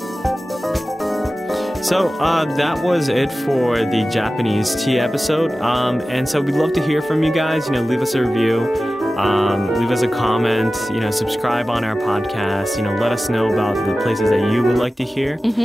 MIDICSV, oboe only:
0, 0, Header, 1, 2, 480
1, 0, Start_track
1, 0, Key_signature, 2, "major"
1, 0, Tempo, 451128
1, 1150, Time_signature, 3, 2, 24, 8
1, 4977, Tempo, 460829
1, 7857, Tempo, 449438
1, 15752, End_track
2, 0, Start_track
2, 0, Title_t, "Oboe"
2, 0, Program_c, 0, 68
2, 0, Note_on_c, 0, 74, 41
2, 649, Note_off_c, 0, 74, 0
2, 670, Note_on_c, 0, 73, 38
2, 906, Note_off_c, 0, 73, 0
2, 1153, Note_on_c, 0, 66, 41
2, 1388, Note_on_c, 0, 69, 40
2, 1404, Note_off_c, 0, 66, 0
2, 1635, Note_on_c, 0, 66, 37
2, 1651, Note_off_c, 0, 69, 0
2, 1871, Note_on_c, 0, 69, 37
2, 1887, Note_off_c, 0, 66, 0
2, 2103, Note_off_c, 0, 69, 0
2, 2110, Note_on_c, 0, 66, 40
2, 2349, Note_on_c, 0, 69, 42
2, 2365, Note_off_c, 0, 66, 0
2, 2582, Note_off_c, 0, 69, 0
2, 2588, Note_on_c, 0, 67, 44
2, 2829, Note_on_c, 0, 69, 43
2, 2845, Note_off_c, 0, 67, 0
2, 3063, Note_on_c, 0, 67, 46
2, 3079, Note_off_c, 0, 69, 0
2, 3306, Note_on_c, 0, 69, 46
2, 3322, Note_off_c, 0, 67, 0
2, 3541, Note_off_c, 0, 69, 0
2, 3547, Note_on_c, 0, 67, 47
2, 3780, Note_on_c, 0, 69, 49
2, 3796, Note_off_c, 0, 67, 0
2, 4009, Note_off_c, 0, 69, 0
2, 4016, Note_on_c, 0, 64, 52
2, 4256, Note_on_c, 0, 66, 50
2, 4272, Note_off_c, 0, 64, 0
2, 4486, Note_off_c, 0, 66, 0
2, 4493, Note_on_c, 0, 71, 47
2, 4732, Note_on_c, 0, 66, 45
2, 4748, Note_off_c, 0, 71, 0
2, 4962, Note_off_c, 0, 66, 0
2, 4968, Note_on_c, 0, 67, 51
2, 5211, Note_on_c, 0, 69, 45
2, 5226, Note_off_c, 0, 67, 0
2, 5447, Note_off_c, 0, 69, 0
2, 5453, Note_on_c, 0, 66, 41
2, 5696, Note_on_c, 0, 69, 41
2, 5712, Note_off_c, 0, 66, 0
2, 5932, Note_on_c, 0, 66, 37
2, 5947, Note_off_c, 0, 69, 0
2, 6175, Note_on_c, 0, 69, 39
2, 6190, Note_off_c, 0, 66, 0
2, 6413, Note_off_c, 0, 69, 0
2, 6420, Note_on_c, 0, 66, 37
2, 6667, Note_on_c, 0, 69, 38
2, 6683, Note_off_c, 0, 66, 0
2, 6900, Note_off_c, 0, 69, 0
2, 6906, Note_on_c, 0, 81, 47
2, 7014, Note_off_c, 0, 81, 0
2, 7153, Note_on_c, 0, 81, 44
2, 7259, Note_off_c, 0, 81, 0
2, 7392, Note_on_c, 0, 81, 43
2, 7497, Note_off_c, 0, 81, 0
2, 7628, Note_on_c, 0, 81, 45
2, 7733, Note_off_c, 0, 81, 0
2, 7866, Note_on_c, 0, 81, 47
2, 7972, Note_off_c, 0, 81, 0
2, 8105, Note_on_c, 0, 81, 48
2, 8211, Note_off_c, 0, 81, 0
2, 8339, Note_on_c, 0, 79, 53
2, 8446, Note_off_c, 0, 79, 0
2, 8583, Note_on_c, 0, 79, 50
2, 8690, Note_off_c, 0, 79, 0
2, 8824, Note_on_c, 0, 79, 50
2, 8930, Note_off_c, 0, 79, 0
2, 9057, Note_on_c, 0, 79, 50
2, 9164, Note_off_c, 0, 79, 0
2, 9298, Note_on_c, 0, 79, 58
2, 9405, Note_off_c, 0, 79, 0
2, 9536, Note_on_c, 0, 79, 56
2, 9641, Note_off_c, 0, 79, 0
2, 9763, Note_on_c, 0, 78, 64
2, 9871, Note_off_c, 0, 78, 0
2, 10002, Note_on_c, 0, 78, 59
2, 10109, Note_off_c, 0, 78, 0
2, 10239, Note_on_c, 0, 78, 56
2, 10346, Note_off_c, 0, 78, 0
2, 10481, Note_on_c, 0, 78, 58
2, 10588, Note_off_c, 0, 78, 0
2, 10711, Note_on_c, 0, 78, 59
2, 10821, Note_off_c, 0, 78, 0
2, 10953, Note_on_c, 0, 78, 56
2, 11063, Note_off_c, 0, 78, 0
2, 11204, Note_on_c, 0, 78, 54
2, 11313, Note_off_c, 0, 78, 0
2, 11455, Note_on_c, 0, 78, 49
2, 11562, Note_off_c, 0, 78, 0
2, 11694, Note_on_c, 0, 78, 48
2, 11803, Note_off_c, 0, 78, 0
2, 11936, Note_on_c, 0, 78, 44
2, 12045, Note_off_c, 0, 78, 0
2, 12177, Note_on_c, 0, 81, 49
2, 12286, Note_off_c, 0, 81, 0
2, 12419, Note_on_c, 0, 81, 46
2, 12528, Note_off_c, 0, 81, 0
2, 12665, Note_on_c, 0, 81, 48
2, 12787, Note_on_c, 0, 78, 47
2, 12803, Note_off_c, 0, 81, 0
2, 12910, Note_on_c, 0, 81, 48
2, 12926, Note_off_c, 0, 78, 0
2, 13034, Note_on_c, 0, 78, 46
2, 13050, Note_off_c, 0, 81, 0
2, 13150, Note_off_c, 0, 78, 0
2, 13154, Note_on_c, 0, 81, 48
2, 13269, Note_on_c, 0, 78, 48
2, 13285, Note_off_c, 0, 81, 0
2, 13389, Note_on_c, 0, 81, 49
2, 13405, Note_off_c, 0, 78, 0
2, 13517, Note_on_c, 0, 78, 47
2, 13533, Note_off_c, 0, 81, 0
2, 13631, Note_off_c, 0, 78, 0
2, 13637, Note_on_c, 0, 81, 49
2, 13758, Note_on_c, 0, 78, 54
2, 13774, Note_off_c, 0, 81, 0
2, 13875, Note_on_c, 0, 81, 52
2, 13891, Note_off_c, 0, 78, 0
2, 13999, Note_on_c, 0, 78, 50
2, 14015, Note_off_c, 0, 81, 0
2, 14112, Note_off_c, 0, 78, 0
2, 14119, Note_on_c, 0, 79, 60
2, 14240, Note_on_c, 0, 81, 53
2, 14256, Note_off_c, 0, 79, 0
2, 14354, Note_on_c, 0, 79, 60
2, 14370, Note_off_c, 0, 81, 0
2, 14474, Note_on_c, 0, 81, 55
2, 14490, Note_off_c, 0, 79, 0
2, 14585, Note_off_c, 0, 81, 0
2, 14591, Note_on_c, 0, 79, 54
2, 14705, Note_on_c, 0, 81, 55
2, 14721, Note_off_c, 0, 79, 0
2, 14822, Note_on_c, 0, 79, 59
2, 14838, Note_off_c, 0, 81, 0
2, 14943, Note_on_c, 0, 81, 55
2, 14960, Note_off_c, 0, 79, 0
2, 15049, Note_off_c, 0, 81, 0
2, 15055, Note_on_c, 0, 79, 62
2, 15172, Note_on_c, 0, 81, 64
2, 15188, Note_off_c, 0, 79, 0
2, 15291, Note_on_c, 0, 79, 66
2, 15307, Note_off_c, 0, 81, 0
2, 15407, Note_on_c, 0, 81, 56
2, 15423, Note_off_c, 0, 79, 0
2, 15520, Note_off_c, 0, 81, 0
2, 15526, Note_on_c, 0, 78, 70
2, 15649, Note_on_c, 0, 76, 62
2, 15665, Note_off_c, 0, 78, 0
2, 15752, Note_off_c, 0, 76, 0
2, 15752, End_track
0, 0, End_of_file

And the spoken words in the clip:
So uh, that was it for the Japanese tea episode. Um, and so we'd love to hear from you guys. You know, leave us a review. Um, leave us a comment, you know, subscribe on our podcast, you know, let us know about the places that you would like to hear